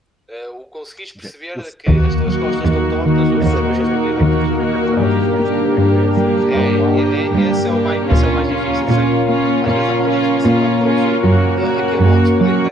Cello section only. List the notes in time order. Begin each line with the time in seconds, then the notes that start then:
1.88 D#2
2.66 D#2
3.44 D#2
4.22 D#2
5.00 G2
5.77 G2
6.55 G2
7.34 G2
8.12 A#2
8.90 A#2
9.68 A#2
10.46 A#2
11.24 F#2
12.02 F#2